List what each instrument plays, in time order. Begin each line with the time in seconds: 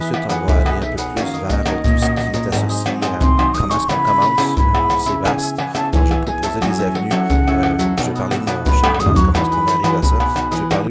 Already playing: nylon-string guitar E3 B3 G#4, cavaquinho D#5, flute E5
0.00 cavaquinho G#4 B4
0.13 cavaquinho E4 G#4 B4 D#5, flute E5, pandeiro, tamborim
0.28 nylon-string guitar E3 B3 D#4 G#4, cavaquinho G#4 B4 D#5, flute F#5, pandeiro, tamborim, maracas
0.48 nylon-string guitar B2 D3, flute E5, pandeiro, maracas, surdo
0.65 cavaquinho G#4 B4 D#5, pandeiro, tamborim, maracas
0.82 nylon-string guitar B3 D#4 G#4, flute E5, muted cavaquinho stroke, pandeiro
0.97 cavaquinho G#4 B4 D#5, flute F#5, pandeiro, maracas
1.16 nylon-string guitar D#3 A#3 C#4 F#4, cavaquinho F#4 A#4 C#5 D#5, flute F5, pandeiro, tamborim, maracas, surdo
1.34 cavaquinho A#4 C#5 D#5, pandeiro, maracas
1.49 nylon-string guitar A#3 C#4 F#4, flute D#5, muted cavaquinho stroke, pandeiro, maracas, surdo
1.65 nylon-string guitar D#3, cavaquinho A#4 C#5 D#5, pandeiro, tamborim, maracas
1.84 nylon-string guitar A#2, cavaquinho F#4 A#4 C#5 D#5, pandeiro, maracas, surdo
2.01 nylon-string guitar A#3 C#4 F#4, cavaquinho A#4 C#5 D#5, pandeiro, tamborim, maracas
2.17 pandeiro, tamborim
2.34 nylon-string guitar A#2, cavaquinho A#4 C#5 D#5, pandeiro, maracas
2.52 nylon-string guitar G#2 F#3 C4 D#4, cavaquinho F#4 G#4 C5 D#5, pandeiro, tamborim, maracas, surdo
2.69 cavaquinho G#4 C5 D#5, pandeiro, maracas
2.85 nylon-string guitar F#3 C4 D#4, cavaquinho F#4 G#4 C5 D#5, pandeiro, tamborim, maracas
3.01 nylon-string guitar G#2, cavaquinho G#4 C5 D#5, pandeiro, tamborim, maracas
3.20 nylon-string guitar C3 D#3, flute C6, pandeiro, maracas, surdo
3.37 nylon-string guitar F#3 C4 D#4, cavaquinho G#4 C5 D#5, pandeiro, tamborim, maracas
3.53 flute D#6, muted cavaquinho stroke, pandeiro, maracas
3.69 cavaquinho G#4 C5 D#5, flute C#6, pandeiro, maracas
3.88 nylon-string guitar C#3 B3 E4 G#4, cavaquinho B4 C#5 E5, flute B5, pandeiro, tamborim, maracas, surdo
4.06 cavaquinho C#5 E5, pandeiro, maracas
4.22 muted cavaquinho stroke, pandeiro
4.38 nylon-string guitar C#3 B3 E4 G#4, cavaquinho C#5 E5, pandeiro, tamborim, maracas
4.56 nylon-string guitar G#2, cavaquinho B4 C#5 E5, flute B5, pandeiro, maracas, surdo
4.74 nylon-string guitar B3 E4 G#4, cavaquinho C#5 E5, pandeiro, tamborim, maracas
4.90 pandeiro, tamborim, maracas
5.06 nylon-string guitar C#3, cavaquinho C#5 E5, pandeiro, maracas
5.24 nylon-string guitar C#3 B3 E4 G#4, cavaquinho B4 C#5 E5, flute G#5, pandeiro, tamborim, maracas, surdo
5.43 cavaquinho C#5 E5, pandeiro, maracas
5.58 cavaquinho B4 C#5 E5, flute G#5, pandeiro, tamborim
5.74 nylon-string guitar C#3 B3 E4 G#4, cavaquinho C#5 E5, flute A5, pandeiro, tamborim, maracas
5.93 nylon-string guitar G#2 E3, flute G#5, pandeiro, maracas, surdo
6.11 cavaquinho C#5 E5, pandeiro, tamborim, maracas
6.27 nylon-string guitar B3 E4 G#4, flute G#5, muted cavaquinho stroke, pandeiro
6.43 cavaquinho C#5 E5, flute A5, pandeiro, maracas
6.61 nylon-string guitar F#3 C#4 E4 A4, cavaquinho F#4 A4 C#5 E5, flute G#5, pandeiro, tamborim, maracas, surdo
6.78 cavaquinho A4 C#5 E5, pandeiro, maracas
6.95 flute F#5, muted cavaquinho stroke, pandeiro
7.11 nylon-string guitar F#3 C#4 E4 A4, cavaquinho A4 C#5 E5, pandeiro, tamborim, maracas
7.30 nylon-string guitar C#3, cavaquinho F#4 A4 C#5 E5, pandeiro, maracas, surdo
7.47 nylon-string guitar C#4 E4 A4, cavaquinho A4 C#5 E5, pandeiro, tamborim, maracas
7.63 pandeiro, tamborim
7.79 nylon-string guitar F#3, cavaquinho A4 C#5 E5, pandeiro, maracas
7.97 nylon-string guitar B2 A3 D#4 F#4, cavaquinho D#4 A4 B4 D#5, pandeiro, tamborim, maracas, surdo
8.15 cavaquinho A4 B4 D#5, pandeiro, maracas
8.31 cavaquinho D#4 A4 B4 D#5, pandeiro, tamborim, maracas
8.47 nylon-string guitar B2 A3 D#4 F#4, cavaquinho A4 B4 D#5, pandeiro, tamborim, maracas
8.65 nylon-string guitar F#2 B3, flute B5, pandeiro, maracas, surdo
8.83 nylon-string guitar A3, cavaquinho A4 B4 D#5, pandeiro, tamborim, maracas
8.94 tamborim
8.99 nylon-string guitar G#3 A3 D#4 F#4, flute D#6, muted cavaquinho stroke, pandeiro, maracas
9.06 surdo
9.15 nylon-string guitar F#3, cavaquinho A4 B4 D#5, flute C#6, pandeiro, maracas, surdo
9.33 nylon-string guitar E3 G#3 D#4 F#4, cavaquinho E4 G#4 B4 D#5, flute B5, pandeiro, tamborim, maracas, surdo
9.51 cavaquinho G#4 B4 D#5, pandeiro, maracas
9.66 muted cavaquinho stroke, pandeiro, maracas
9.83 nylon-string guitar E3 G#3 D#4 F#4, cavaquinho G#4 B4 D#5, pandeiro, tamborim, maracas
10.01 nylon-string guitar B2, cavaquinho E4 G#4 B4 D#5, flute B5, pandeiro, maracas, surdo
10.19 cavaquinho G#4 B4 D#5, pandeiro, tamborim, maracas
10.35 nylon-string guitar G#3 D#4 F#4, pandeiro, tamborim, maracas
10.51 nylon-string guitar E3, cavaquinho G#4 B4 D#5, pandeiro, maracas
10.69 nylon-string guitar E3 G#3 D#4 F#4, cavaquinho E4 G#4 B4 D#5, pandeiro, tamborim, maracas, surdo